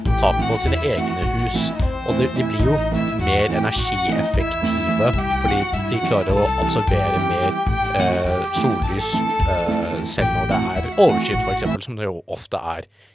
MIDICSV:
0, 0, Header, 1, 6, 480
1, 0, Start_track
1, 0, Tempo, 561798
1, 48, Time_signature, 9, 3, 24, 8
1, 10049, End_track
2, 0, Start_track
2, 0, Title_t, "Violin"
2, 0, Program_c, 0, 40
2, 67, Note_on_c, 0, 79, 98
2, 354, Note_on_c, 0, 78, 82
2, 367, Note_off_c, 0, 79, 0
2, 576, Note_on_c, 0, 76, 83
2, 588, Note_off_c, 0, 78, 0
2, 837, Note_on_c, 0, 78, 76
2, 850, Note_off_c, 0, 76, 0
2, 1325, Note_on_c, 0, 76, 83
2, 1338, Note_off_c, 0, 78, 0
2, 1482, Note_off_c, 0, 76, 0
2, 1487, Note_on_c, 0, 75, 64
2, 1553, Note_on_c, 0, 72, 83
2, 1565, Note_off_c, 0, 75, 0
2, 2018, Note_on_c, 0, 76, 77
2, 2031, Note_off_c, 0, 72, 0
2, 2228, Note_on_c, 0, 75, 103
2, 2241, Note_off_c, 0, 76, 0
2, 2499, Note_off_c, 0, 75, 0
2, 2516, Note_on_c, 0, 76, 91
2, 2712, Note_off_c, 0, 76, 0
2, 2747, Note_on_c, 0, 78, 80
2, 2988, Note_off_c, 0, 78, 0
2, 3012, Note_on_c, 0, 79, 78
2, 3209, Note_off_c, 0, 79, 0
2, 3246, Note_on_c, 0, 78, 107
2, 3524, Note_on_c, 0, 75, 94
2, 3537, Note_off_c, 0, 78, 0
2, 3727, Note_off_c, 0, 75, 0
2, 3758, Note_on_c, 0, 76, 101
2, 4428, Note_on_c, 0, 79, 120
2, 4441, Note_off_c, 0, 76, 0
2, 4681, Note_on_c, 0, 78, 98
2, 4693, Note_off_c, 0, 79, 0
2, 4900, Note_on_c, 0, 76, 85
2, 4913, Note_off_c, 0, 78, 0
2, 5069, Note_on_c, 0, 78, 88
2, 5081, Note_off_c, 0, 76, 0
2, 5233, Note_on_c, 0, 76, 83
2, 5246, Note_off_c, 0, 78, 0
2, 5370, Note_off_c, 0, 76, 0
2, 5375, Note_on_c, 0, 81, 99
2, 5879, Note_on_c, 0, 79, 96
2, 5892, Note_off_c, 0, 81, 0
2, 6548, Note_off_c, 0, 79, 0
2, 6554, Note_on_c, 0, 79, 115
2, 6827, Note_on_c, 0, 78, 91
2, 6840, Note_off_c, 0, 79, 0
2, 7033, Note_off_c, 0, 78, 0
2, 7039, Note_on_c, 0, 79, 99
2, 7545, Note_on_c, 0, 81, 90
2, 7557, Note_off_c, 0, 79, 0
2, 7596, Note_on_c, 0, 79, 67
2, 7609, Note_off_c, 0, 81, 0
2, 7676, Note_on_c, 0, 81, 96
2, 7689, Note_off_c, 0, 79, 0
2, 8491, Note_off_c, 0, 81, 0
2, 8704, Note_on_c, 0, 79, 111
2, 8982, Note_on_c, 0, 78, 83
2, 8995, Note_off_c, 0, 79, 0
2, 9194, Note_on_c, 0, 76, 66
2, 9207, Note_off_c, 0, 78, 0
2, 9265, Note_on_c, 0, 78, 71
2, 9278, Note_off_c, 0, 76, 0
2, 9330, Note_on_c, 0, 76, 85
2, 9343, Note_off_c, 0, 78, 0
2, 9475, Note_on_c, 0, 78, 87
2, 9488, Note_off_c, 0, 76, 0
2, 9956, Note_off_c, 0, 78, 0
2, 9961, Note_on_c, 0, 76, 81
2, 10049, Note_off_c, 0, 76, 0
2, 10049, End_track
3, 0, Start_track
3, 0, Title_t, "Accordion"
3, 0, Program_c, 1, 21
3, 56, Note_on_c, 1, 67, 78
3, 308, Note_off_c, 1, 67, 0
3, 340, Note_on_c, 1, 66, 79
3, 554, Note_off_c, 1, 66, 0
3, 560, Note_on_c, 1, 64, 74
3, 828, Note_off_c, 1, 64, 0
3, 852, Note_on_c, 1, 66, 83
3, 1333, Note_on_c, 1, 64, 70
3, 1334, Note_off_c, 1, 66, 0
3, 1484, Note_on_c, 1, 63, 44
3, 1493, Note_off_c, 1, 64, 0
3, 1536, Note_off_c, 1, 63, 0
3, 1546, Note_on_c, 1, 60, 80
3, 2008, Note_off_c, 1, 60, 0
3, 2027, Note_on_c, 1, 64, 74
3, 2218, Note_on_c, 1, 63, 81
3, 2231, Note_off_c, 1, 64, 0
3, 2494, Note_off_c, 1, 63, 0
3, 2511, Note_on_c, 1, 64, 66
3, 2710, Note_off_c, 1, 64, 0
3, 2735, Note_on_c, 1, 66, 82
3, 2982, Note_off_c, 1, 66, 0
3, 3009, Note_on_c, 1, 67, 78
3, 3207, Note_off_c, 1, 67, 0
3, 3216, Note_on_c, 1, 66, 82
3, 3470, Note_off_c, 1, 66, 0
3, 3505, Note_on_c, 1, 63, 77
3, 3718, Note_off_c, 1, 63, 0
3, 3721, Note_on_c, 1, 64, 93
3, 4358, Note_off_c, 1, 64, 0
3, 4415, Note_on_c, 1, 67, 93
3, 4675, Note_off_c, 1, 67, 0
3, 4689, Note_on_c, 1, 66, 82
3, 4896, Note_off_c, 1, 66, 0
3, 4926, Note_on_c, 1, 64, 93
3, 5070, Note_on_c, 1, 66, 78
3, 5086, Note_off_c, 1, 64, 0
3, 5232, Note_off_c, 1, 66, 0
3, 5272, Note_on_c, 1, 64, 88
3, 5398, Note_off_c, 1, 64, 0
3, 5416, Note_on_c, 1, 69, 98
3, 5858, Note_off_c, 1, 69, 0
3, 5917, Note_on_c, 1, 67, 88
3, 6555, Note_off_c, 1, 67, 0
3, 6568, Note_on_c, 1, 67, 76
3, 6812, Note_off_c, 1, 67, 0
3, 6855, Note_on_c, 1, 66, 77
3, 7058, Note_off_c, 1, 66, 0
3, 7069, Note_on_c, 1, 67, 83
3, 7515, Note_off_c, 1, 67, 0
3, 7563, Note_on_c, 1, 69, 69
3, 7587, Note_on_c, 1, 67, 58
3, 7616, Note_off_c, 1, 69, 0
3, 7652, Note_on_c, 1, 69, 88
3, 7662, Note_off_c, 1, 67, 0
3, 8479, Note_off_c, 1, 69, 0
3, 8695, Note_on_c, 1, 67, 74
3, 8950, Note_off_c, 1, 67, 0
3, 8959, Note_on_c, 1, 66, 72
3, 9185, Note_off_c, 1, 66, 0
3, 9190, Note_on_c, 1, 64, 70
3, 9258, Note_off_c, 1, 64, 0
3, 9265, Note_on_c, 1, 66, 58
3, 9329, Note_off_c, 1, 66, 0
3, 9345, Note_on_c, 1, 64, 78
3, 9473, Note_off_c, 1, 64, 0
3, 9482, Note_on_c, 1, 66, 83
3, 9963, Note_off_c, 1, 66, 0
3, 9977, Note_on_c, 1, 64, 72
3, 10049, Note_off_c, 1, 64, 0
3, 10049, End_track
4, 0, Start_track
4, 0, Title_t, "Nylon-string guitar"
4, 0, Program_c, 2, 24
4, 315, Note_on_c, 2, 52, 64
4, 323, Note_on_c, 2, 57, 52
4, 327, Note_on_c, 2, 60, 58
4, 332, Note_on_c, 2, 64, 70
4, 453, Note_off_c, 2, 52, 0
4, 457, Note_off_c, 2, 57, 0
4, 459, Note_off_c, 2, 60, 0
4, 461, Note_off_c, 2, 64, 0
4, 822, Note_on_c, 2, 52, 54
4, 826, Note_on_c, 2, 57, 62
4, 830, Note_on_c, 2, 60, 50
4, 837, Note_on_c, 2, 64, 65
4, 955, Note_off_c, 2, 52, 0
4, 957, Note_off_c, 2, 57, 0
4, 959, Note_off_c, 2, 60, 0
4, 963, Note_off_c, 2, 64, 0
4, 1313, Note_on_c, 2, 52, 69
4, 1320, Note_on_c, 2, 57, 58
4, 1325, Note_on_c, 2, 60, 58
4, 1328, Note_on_c, 2, 64, 70
4, 1449, Note_off_c, 2, 52, 0
4, 1453, Note_off_c, 2, 57, 0
4, 1455, Note_off_c, 2, 60, 0
4, 1457, Note_off_c, 2, 64, 0
4, 1784, Note_on_c, 2, 52, 66
4, 1787, Note_on_c, 2, 57, 61
4, 1794, Note_on_c, 2, 60, 63
4, 1799, Note_on_c, 2, 64, 74
4, 1917, Note_off_c, 2, 52, 0
4, 1918, Note_off_c, 2, 57, 0
4, 1922, Note_off_c, 2, 60, 0
4, 1923, Note_off_c, 2, 64, 0
4, 2003, Note_on_c, 2, 52, 49
4, 2008, Note_on_c, 2, 57, 53
4, 2014, Note_on_c, 2, 60, 49
4, 2021, Note_on_c, 2, 64, 69
4, 2133, Note_off_c, 2, 52, 0
4, 2136, Note_off_c, 2, 57, 0
4, 2138, Note_off_c, 2, 60, 0
4, 2142, Note_off_c, 2, 64, 0
4, 2489, Note_on_c, 2, 52, 70
4, 2494, Note_on_c, 2, 57, 66
4, 2495, Note_on_c, 2, 60, 59
4, 2507, Note_on_c, 2, 64, 69
4, 2625, Note_off_c, 2, 52, 0
4, 2627, Note_off_c, 2, 60, 0
4, 2628, Note_off_c, 2, 57, 0
4, 2634, Note_off_c, 2, 64, 0
4, 2977, Note_on_c, 2, 52, 65
4, 2982, Note_on_c, 2, 57, 57
4, 2986, Note_on_c, 2, 60, 61
4, 2993, Note_on_c, 2, 64, 69
4, 3117, Note_off_c, 2, 52, 0
4, 3120, Note_off_c, 2, 57, 0
4, 3122, Note_off_c, 2, 60, 0
4, 3125, Note_off_c, 2, 64, 0
4, 3478, Note_on_c, 2, 52, 78
4, 3482, Note_on_c, 2, 57, 62
4, 3488, Note_on_c, 2, 60, 64
4, 3491, Note_on_c, 2, 64, 75
4, 3616, Note_off_c, 2, 52, 0
4, 3618, Note_off_c, 2, 57, 0
4, 3619, Note_off_c, 2, 60, 0
4, 3622, Note_off_c, 2, 64, 0
4, 3944, Note_on_c, 2, 52, 68
4, 3946, Note_on_c, 2, 57, 65
4, 3955, Note_on_c, 2, 60, 62
4, 3963, Note_on_c, 2, 64, 83
4, 4080, Note_off_c, 2, 52, 0
4, 4081, Note_off_c, 2, 57, 0
4, 4085, Note_off_c, 2, 60, 0
4, 4089, Note_off_c, 2, 64, 0
4, 4162, Note_on_c, 2, 52, 61
4, 4166, Note_on_c, 2, 57, 62
4, 4170, Note_on_c, 2, 60, 49
4, 4176, Note_on_c, 2, 64, 72
4, 4296, Note_off_c, 2, 52, 0
4, 4297, Note_off_c, 2, 57, 0
4, 4300, Note_off_c, 2, 60, 0
4, 4301, Note_off_c, 2, 64, 0
4, 4656, Note_on_c, 2, 52, 58
4, 4662, Note_on_c, 2, 55, 60
4, 4667, Note_on_c, 2, 60, 66
4, 4671, Note_on_c, 2, 64, 63
4, 4791, Note_off_c, 2, 52, 0
4, 4794, Note_off_c, 2, 55, 0
4, 4796, Note_off_c, 2, 60, 0
4, 4798, Note_off_c, 2, 64, 0
4, 5140, Note_on_c, 2, 52, 60
4, 5149, Note_on_c, 2, 55, 61
4, 5151, Note_on_c, 2, 60, 63
4, 5157, Note_on_c, 2, 64, 80
4, 5280, Note_off_c, 2, 52, 0
4, 5285, Note_off_c, 2, 55, 0
4, 5286, Note_off_c, 2, 60, 0
4, 5289, Note_off_c, 2, 64, 0
4, 5644, Note_on_c, 2, 52, 71
4, 5653, Note_on_c, 2, 55, 65
4, 5657, Note_on_c, 2, 60, 65
4, 5660, Note_on_c, 2, 64, 77
4, 5780, Note_off_c, 2, 52, 0
4, 5785, Note_off_c, 2, 55, 0
4, 5786, Note_off_c, 2, 60, 0
4, 5786, Note_off_c, 2, 64, 0
4, 6109, Note_on_c, 2, 52, 65
4, 6115, Note_on_c, 2, 55, 56
4, 6120, Note_on_c, 2, 60, 68
4, 6126, Note_on_c, 2, 64, 72
4, 6243, Note_off_c, 2, 52, 0
4, 6246, Note_off_c, 2, 55, 0
4, 6248, Note_off_c, 2, 60, 0
4, 6251, Note_off_c, 2, 64, 0
4, 6334, Note_on_c, 2, 52, 59
4, 6340, Note_on_c, 2, 55, 47
4, 6344, Note_on_c, 2, 60, 54
4, 6349, Note_on_c, 2, 64, 68
4, 6462, Note_off_c, 2, 52, 0
4, 6465, Note_off_c, 2, 55, 0
4, 6466, Note_off_c, 2, 60, 0
4, 6469, Note_off_c, 2, 64, 0
4, 6813, Note_on_c, 2, 52, 68
4, 6816, Note_on_c, 2, 57, 63
4, 6826, Note_on_c, 2, 60, 61
4, 6829, Note_on_c, 2, 64, 71
4, 6949, Note_off_c, 2, 52, 0
4, 6951, Note_off_c, 2, 57, 0
4, 6955, Note_off_c, 2, 60, 0
4, 6957, Note_off_c, 2, 64, 0
4, 7307, Note_on_c, 2, 52, 62
4, 7313, Note_on_c, 2, 57, 62
4, 7316, Note_on_c, 2, 60, 51
4, 7324, Note_on_c, 2, 64, 72
4, 7443, Note_off_c, 2, 52, 0
4, 7445, Note_off_c, 2, 57, 0
4, 7447, Note_off_c, 2, 60, 0
4, 7451, Note_off_c, 2, 64, 0
4, 7793, Note_on_c, 2, 52, 68
4, 7800, Note_on_c, 2, 57, 55
4, 7805, Note_on_c, 2, 60, 69
4, 7810, Note_on_c, 2, 64, 73
4, 7932, Note_off_c, 2, 52, 0
4, 7936, Note_off_c, 2, 57, 0
4, 7937, Note_off_c, 2, 60, 0
4, 7940, Note_off_c, 2, 64, 0
4, 8261, Note_on_c, 2, 52, 81
4, 8267, Note_on_c, 2, 57, 60
4, 8272, Note_on_c, 2, 60, 68
4, 8275, Note_on_c, 2, 64, 81
4, 8395, Note_off_c, 2, 52, 0
4, 8398, Note_off_c, 2, 57, 0
4, 8401, Note_off_c, 2, 60, 0
4, 8403, Note_off_c, 2, 64, 0
4, 8464, Note_on_c, 2, 52, 67
4, 8469, Note_on_c, 2, 57, 61
4, 8473, Note_on_c, 2, 60, 59
4, 8480, Note_on_c, 2, 64, 75
4, 8603, Note_off_c, 2, 52, 0
4, 8606, Note_off_c, 2, 57, 0
4, 8608, Note_off_c, 2, 60, 0
4, 8611, Note_off_c, 2, 64, 0
4, 8962, Note_on_c, 2, 52, 62
4, 8969, Note_on_c, 2, 57, 59
4, 8969, Note_on_c, 2, 60, 58
4, 8976, Note_on_c, 2, 64, 78
4, 9099, Note_off_c, 2, 52, 0
4, 9101, Note_off_c, 2, 60, 0
4, 9102, Note_off_c, 2, 57, 0
4, 9106, Note_off_c, 2, 64, 0
4, 9453, Note_on_c, 2, 52, 67
4, 9457, Note_on_c, 2, 57, 68
4, 9464, Note_on_c, 2, 60, 57
4, 9468, Note_on_c, 2, 64, 73
4, 9590, Note_off_c, 2, 52, 0
4, 9592, Note_off_c, 2, 57, 0
4, 9595, Note_off_c, 2, 60, 0
4, 9597, Note_off_c, 2, 64, 0
4, 9949, Note_on_c, 2, 52, 69
4, 9950, Note_on_c, 2, 57, 64
4, 9954, Note_on_c, 2, 60, 62
4, 9959, Note_on_c, 2, 64, 72
4, 10049, Note_off_c, 2, 52, 0
4, 10049, Note_off_c, 2, 57, 0
4, 10049, Note_off_c, 2, 60, 0
4, 10049, Note_off_c, 2, 64, 0
4, 10049, End_track
5, 0, Start_track
5, 0, Title_t, "Upright bass"
5, 0, Program_c, 3, 32
5, 49, Note_on_c, 3, 33, 109
5, 347, Note_off_c, 3, 33, 0
5, 542, Note_on_c, 3, 40, 80
5, 708, Note_off_c, 3, 40, 0
5, 1044, Note_on_c, 3, 33, 79
5, 1342, Note_off_c, 3, 33, 0
5, 1537, Note_on_c, 3, 40, 76
5, 1946, Note_off_c, 3, 40, 0
5, 2223, Note_on_c, 3, 33, 99
5, 2520, Note_off_c, 3, 33, 0
5, 2720, Note_on_c, 3, 40, 85
5, 2884, Note_off_c, 3, 40, 0
5, 3217, Note_on_c, 3, 33, 80
5, 3513, Note_off_c, 3, 33, 0
5, 3707, Note_on_c, 3, 40, 79
5, 4114, Note_off_c, 3, 40, 0
5, 4385, Note_on_c, 3, 36, 102
5, 4682, Note_off_c, 3, 36, 0
5, 4889, Note_on_c, 3, 43, 93
5, 5051, Note_off_c, 3, 43, 0
5, 5383, Note_on_c, 3, 36, 84
5, 5678, Note_off_c, 3, 36, 0
5, 5879, Note_on_c, 3, 43, 81
5, 6282, Note_off_c, 3, 43, 0
5, 6550, Note_on_c, 3, 33, 98
5, 6845, Note_off_c, 3, 33, 0
5, 7040, Note_on_c, 3, 40, 79
5, 7204, Note_off_c, 3, 40, 0
5, 7521, Note_on_c, 3, 33, 81
5, 7820, Note_off_c, 3, 33, 0
5, 8020, Note_on_c, 3, 40, 91
5, 8426, Note_off_c, 3, 40, 0
5, 8696, Note_on_c, 3, 33, 113
5, 8992, Note_off_c, 3, 33, 0
5, 9188, Note_on_c, 3, 40, 88
5, 9352, Note_off_c, 3, 40, 0
5, 9679, Note_on_c, 3, 33, 97
5, 9974, Note_off_c, 3, 33, 0
5, 10049, End_track
6, 0, Start_track
6, 0, Title_t, "Drums"
6, 46, Note_on_c, 9, 36, 85
6, 132, Note_off_c, 9, 36, 0
6, 184, Note_on_c, 9, 38, 31
6, 269, Note_off_c, 9, 38, 0
6, 325, Note_on_c, 9, 38, 26
6, 410, Note_off_c, 9, 38, 0
6, 431, Note_on_c, 9, 38, 27
6, 517, Note_off_c, 9, 38, 0
6, 545, Note_on_c, 9, 38, 28
6, 630, Note_off_c, 9, 38, 0
6, 683, Note_on_c, 9, 38, 24
6, 768, Note_off_c, 9, 38, 0
6, 831, Note_on_c, 9, 38, 27
6, 917, Note_off_c, 9, 38, 0
6, 930, Note_on_c, 9, 38, 22
6, 1015, Note_off_c, 9, 38, 0
6, 1042, Note_on_c, 9, 36, 65
6, 1042, Note_on_c, 9, 38, 27
6, 1128, Note_off_c, 9, 36, 0
6, 1128, Note_off_c, 9, 38, 0
6, 1176, Note_on_c, 9, 38, 31
6, 1262, Note_off_c, 9, 38, 0
6, 1310, Note_on_c, 9, 38, 31
6, 1395, Note_off_c, 9, 38, 0
6, 1423, Note_on_c, 9, 38, 30
6, 1508, Note_off_c, 9, 38, 0
6, 1534, Note_on_c, 9, 36, 100
6, 1619, Note_off_c, 9, 36, 0
6, 1783, Note_on_c, 9, 38, 32
6, 1868, Note_off_c, 9, 38, 0
6, 1891, Note_on_c, 9, 38, 29
6, 1977, Note_off_c, 9, 38, 0
6, 1999, Note_on_c, 9, 38, 28
6, 2084, Note_off_c, 9, 38, 0
6, 2218, Note_on_c, 9, 36, 101
6, 2303, Note_off_c, 9, 36, 0
6, 2364, Note_on_c, 9, 38, 27
6, 2449, Note_off_c, 9, 38, 0
6, 2504, Note_on_c, 9, 38, 26
6, 2589, Note_off_c, 9, 38, 0
6, 2616, Note_on_c, 9, 38, 27
6, 2701, Note_off_c, 9, 38, 0
6, 2724, Note_on_c, 9, 38, 30
6, 2809, Note_off_c, 9, 38, 0
6, 2861, Note_on_c, 9, 38, 27
6, 2946, Note_off_c, 9, 38, 0
6, 3001, Note_on_c, 9, 38, 23
6, 3086, Note_off_c, 9, 38, 0
6, 3110, Note_on_c, 9, 38, 23
6, 3196, Note_off_c, 9, 38, 0
6, 3213, Note_on_c, 9, 36, 54
6, 3218, Note_on_c, 9, 38, 27
6, 3299, Note_off_c, 9, 36, 0
6, 3304, Note_off_c, 9, 38, 0
6, 3352, Note_on_c, 9, 38, 29
6, 3438, Note_off_c, 9, 38, 0
6, 3489, Note_on_c, 9, 38, 27
6, 3575, Note_off_c, 9, 38, 0
6, 3600, Note_on_c, 9, 38, 22
6, 3686, Note_off_c, 9, 38, 0
6, 3706, Note_on_c, 9, 36, 92
6, 3791, Note_off_c, 9, 36, 0
6, 3956, Note_on_c, 9, 38, 27
6, 4042, Note_off_c, 9, 38, 0
6, 4067, Note_on_c, 9, 38, 25
6, 4152, Note_off_c, 9, 38, 0
6, 4174, Note_on_c, 9, 38, 22
6, 4260, Note_off_c, 9, 38, 0
6, 4386, Note_on_c, 9, 36, 69
6, 4471, Note_off_c, 9, 36, 0
6, 4520, Note_on_c, 9, 38, 27
6, 4605, Note_off_c, 9, 38, 0
6, 4673, Note_on_c, 9, 38, 27
6, 4759, Note_off_c, 9, 38, 0
6, 4778, Note_on_c, 9, 38, 26
6, 4864, Note_off_c, 9, 38, 0
6, 4888, Note_on_c, 9, 38, 27
6, 4973, Note_off_c, 9, 38, 0
6, 5027, Note_on_c, 9, 38, 23
6, 5112, Note_off_c, 9, 38, 0
6, 5160, Note_on_c, 9, 38, 20
6, 5246, Note_off_c, 9, 38, 0
6, 5279, Note_on_c, 9, 38, 21
6, 5365, Note_off_c, 9, 38, 0
6, 5375, Note_on_c, 9, 36, 62
6, 5382, Note_on_c, 9, 38, 27
6, 5461, Note_off_c, 9, 36, 0
6, 5467, Note_off_c, 9, 38, 0
6, 5517, Note_on_c, 9, 38, 28
6, 5602, Note_off_c, 9, 38, 0
6, 5655, Note_on_c, 9, 38, 21
6, 5741, Note_off_c, 9, 38, 0
6, 5771, Note_on_c, 9, 38, 26
6, 5856, Note_off_c, 9, 38, 0
6, 5874, Note_on_c, 9, 36, 84
6, 5959, Note_off_c, 9, 36, 0
6, 6128, Note_on_c, 9, 38, 31
6, 6213, Note_off_c, 9, 38, 0
6, 6234, Note_on_c, 9, 38, 24
6, 6320, Note_off_c, 9, 38, 0
6, 6342, Note_on_c, 9, 38, 25
6, 6428, Note_off_c, 9, 38, 0
6, 6549, Note_on_c, 9, 36, 73
6, 6635, Note_off_c, 9, 36, 0
6, 6690, Note_on_c, 9, 38, 27
6, 6776, Note_off_c, 9, 38, 0
6, 6824, Note_on_c, 9, 38, 25
6, 6909, Note_off_c, 9, 38, 0
6, 6936, Note_on_c, 9, 38, 27
6, 7021, Note_off_c, 9, 38, 0
6, 7046, Note_on_c, 9, 38, 31
6, 7132, Note_off_c, 9, 38, 0
6, 7189, Note_on_c, 9, 38, 24
6, 7275, Note_off_c, 9, 38, 0
6, 7318, Note_on_c, 9, 38, 23
6, 7404, Note_off_c, 9, 38, 0
6, 7429, Note_on_c, 9, 38, 23
6, 7514, Note_off_c, 9, 38, 0
6, 7536, Note_on_c, 9, 36, 69
6, 7546, Note_on_c, 9, 38, 27
6, 7622, Note_off_c, 9, 36, 0
6, 7631, Note_off_c, 9, 38, 0
6, 7688, Note_on_c, 9, 38, 27
6, 7773, Note_off_c, 9, 38, 0
6, 7820, Note_on_c, 9, 38, 25
6, 7906, Note_off_c, 9, 38, 0
6, 7932, Note_on_c, 9, 38, 31
6, 8018, Note_off_c, 9, 38, 0
6, 8030, Note_on_c, 9, 36, 92
6, 8116, Note_off_c, 9, 36, 0
6, 8170, Note_on_c, 9, 38, 25
6, 8255, Note_off_c, 9, 38, 0
6, 8284, Note_on_c, 9, 38, 30
6, 8370, Note_off_c, 9, 38, 0
6, 8386, Note_on_c, 9, 38, 29
6, 8472, Note_off_c, 9, 38, 0
6, 8497, Note_on_c, 9, 38, 30
6, 8582, Note_off_c, 9, 38, 0
6, 8612, Note_on_c, 9, 38, 30
6, 8698, Note_off_c, 9, 38, 0
6, 10049, End_track
0, 0, End_of_file